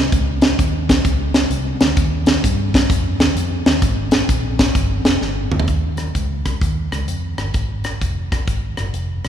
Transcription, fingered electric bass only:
0.12 C#2
0.59 D#2
1.04 C#2
1.50 C2
1.81 D2
1.97 D#2
2.44 G2
2.90 F2
3.19 D#2
3.35 F2
3.66 D#2
3.82 G#1
4.29 A#1
4.75 G1
5.04 F1
5.21 G1
5.51 D2
5.67 D#2
6.15 C#2
6.62 D#2
6.91 C#2
7.07 F2
7.38 G1
7.54 G#1
8.01 F1
8.48 G#1
8.78 F#1
8.94 F1
9.25 C2

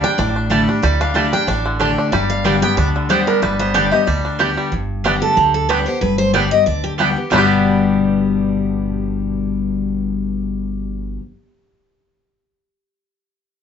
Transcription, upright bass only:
0.19 A1
0.83 D2
1.48 A1
2.12 G1
2.77 D2
3.43 G1
4.07 D2
4.72 G1
5.37 D2
6.02 G1
6.67 D2
7.32 G1

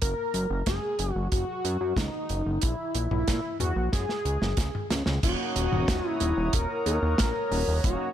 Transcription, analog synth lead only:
0.01 A#4
0.66 G#4
1.13 F#4
1.32 F#4
1.97 D#4
2.62 E4
3.11 E4
3.60 F#4
3.93 G#4
5.24 F#4
6.10 E4
6.54 A#4
6.86 A#4
7.84 F#4

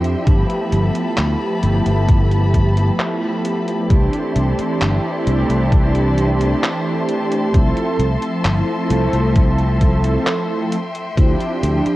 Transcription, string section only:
Already playing: F3 E5 G5 C6
0.27 A5 B5
3.91 E4 D5 A5 C6
7.54 F3 E5
10.72 F3 G5

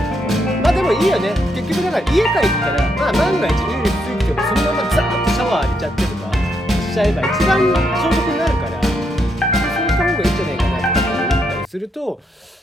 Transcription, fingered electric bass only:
Already playing: G1
0.29 A1
0.65 A#1
1.36 F1
2.07 A#1
2.42 A#1
2.78 C2
3.14 D2
3.49 D#2
4.21 A#1
4.91 A#1
5.62 F1
6.34 F1
6.69 F1
7.04 G1
7.40 A1
7.76 A#1
8.47 F1
9.18 A#1
9.89 A1
10.24 G1
10.60 F1
11.31 G1

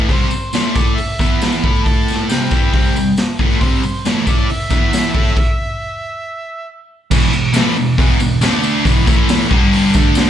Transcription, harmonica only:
0.12 C5
0.54 C5
0.75 D5
0.96 E5
1.63 B5
1.84 A5
2.29 G5
3.61 C5
4.29 D5
4.39 D5
4.51 E5

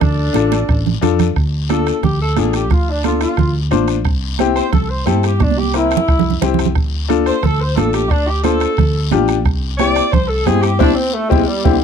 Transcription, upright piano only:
0.33 D4 F4 A4
1.01 D4 F4 A4
1.69 D4 F4 A4
2.37 D4 F4 A4
3.04 D4 F4 A4
3.71 D4 F4 C5
4.40 C4 E4 G4
5.06 C4 E4 G4
5.74 C4 E4 A#4
6.42 C4 E4 G4
7.09 D4 F4 A4
7.76 D4 F4 A4
8.43 D4 F4 C5
9.12 D4 F4 G4
9.79 C4 E4 G4
10.47 C4 E4 G4
10.79 C4 E4 G4
11.30 C4 E4 G4
11.65 C4 E4 G4

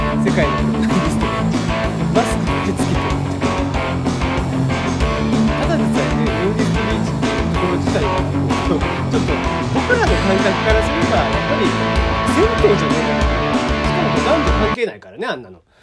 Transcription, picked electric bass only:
0.11 D2
0.27 D2
0.42 D2
0.58 D2
0.74 D2
0.90 D2
1.05 G#1
1.21 A1
1.38 A1
1.53 A1
1.68 A1
1.84 A1
2.01 C#2
2.16 A1
2.31 A1
2.47 F#1
2.63 F#1
2.79 F#1
2.95 F#1
3.10 F#1
3.26 F#1
3.42 F#1
3.58 F#2
3.74 F1
3.89 F1
4.05 F1
4.22 F1
4.37 F1
4.53 A1
4.69 F1
4.85 F1
5.00 D2
5.17 D2
5.33 D2
5.48 D2
5.63 D2
5.80 D2
5.95 D2
6.10 D3
6.27 A1
6.43 A1
6.59 A1
6.75 A1
6.90 A1
7.07 C#2
7.23 A1
7.38 E1
7.55 F#1
7.70 F#1
7.86 F#1
8.02 F#1
8.18 F#1
8.34 F#1
8.49 F#1
8.65 E1
8.81 F1
8.97 F1
9.13 F1
9.28 F1
9.44 E1
9.60 G#1
9.75 E1
9.91 E1
10.07 A1
10.23 A1
10.38 A1
10.70 E1
10.86 A1
11.02 F#2
11.17 A1
11.33 A1
11.48 A1
11.64 A1
11.96 E1
12.12 A1
12.27 F#2
12.43 E2
12.58 D2
12.74 D2
12.90 D2
13.22 A1
13.37 D2
13.52 B2
13.69 D2
13.84 D2
14.00 D2
14.16 D2
14.48 A1
14.63 D2

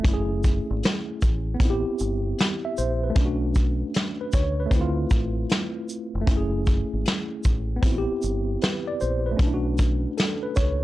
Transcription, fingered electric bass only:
0.05 F#1
0.70 G#1
1.23 A1
1.60 A1
2.01 G1
2.78 A#1
3.17 B1
4.34 D2
4.72 D2
5.12 A1
6.15 F1
6.28 F#1
6.93 G#1
7.46 A1
7.83 A1
8.10 muted fingered electric bass stroke
8.24 G1
9.02 A#1
9.40 B1
10.58 C#2

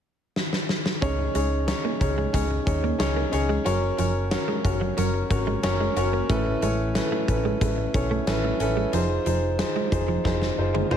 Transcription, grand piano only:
1.01 C#3 C#4 D#4 G#4 C#5
1.34 C#4 D#4 G#4 C#5
1.67 C#4 D#4 G#4 C#5
2.00 C#4 D#4 G#4 C#5
2.33 C#4 D#4 G#4 C#5
2.66 C#4 D#4 G#4 C#5
2.98 C#4 D#4 G#4 C#5
3.31 C#4 D#4 G#4 C#5
3.65 C#4 F#4 A#4 C#5
3.98 C#4 F#4 A#4 C#5
4.31 C#4 F#4 A#4 C#5
4.64 C#4 F#4 A#4 C#5
4.97 C#4 F#4 A#4 C#5
5.29 C#4 F#4 A#4 C#5
5.63 C#4 F#4 A#4 C#5
5.96 C#4 F#4 A#4 C#5
6.29 A2 C#4 E4 A4 B4
6.62 C#4 E4 A4 C#5
6.95 C#4 E4 A4 B4
7.28 C#4 E4 A4 B4
7.61 C#4 E4 A4 B4
7.94 C#4 E4 A4 C#5
8.27 C#4 E4 A4 B4
8.60 C#4 E4 A4 B4
8.93 D#4 F4 G#4 C5
9.26 D#4 F4 G#4 C5
9.58 D#4 F4 G#4 C5
9.91 D#4 F4 G#4 C5
10.25 D#4 F4 G#4 C5
10.58 D#4 F4 G#4 C5
10.90 D#4 F4 G#4 C5

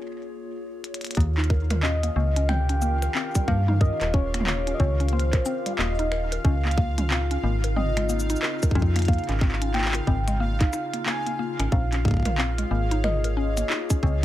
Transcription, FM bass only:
1.17 D#2
2.16 C#2
3.48 G2
4.01 D#1
4.80 C#2
5.33 A#1
5.79 D#1
6.45 C#2
7.43 G#1
8.75 F2
9.29 G#1
10.07 G#1
11.59 G#1
11.72 A#1
12.71 G#1
14.03 C#2

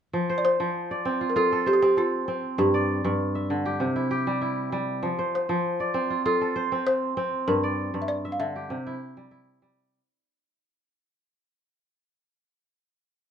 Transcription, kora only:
0.13 F3
0.30 C5
0.60 F3
0.91 D5
1.05 C4
1.21 F4
1.36 F4
1.52 A4
1.66 C5
1.82 C4
1.97 A4
2.28 C4
2.58 G2
2.74 D5
3.04 G2
3.35 E5
3.50 D3
3.66 G4
3.80 C3
3.96 E4
4.11 G4
4.27 G3
4.41 E4
4.72 G3
5.03 F3
5.19 C5
5.49 F3
5.80 D5
5.94 C4
6.10 F4
6.26 F4
6.41 A4
6.56 C5
6.72 C4
7.17 C4
7.48 G2
7.63 D5
7.94 G2
8.25 E5
8.40 D3
8.56 G4
8.70 C3
8.87 E4
9.17 G3
9.31 E4
9.62 G3

